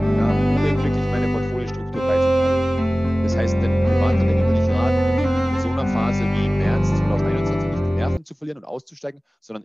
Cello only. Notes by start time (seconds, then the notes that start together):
0.01 A3
0.29 B3
0.57 D4
0.77 C4
0.84 B3
1.95 C4
2.78 A3
3.25 A3
3.32 G3
3.87 B3
4.14 G3
4.41 A3
4.69 B3
5.18 D4
5.25 C4
5.79 G3
6.64 F3
7.18 E3
7.74 F3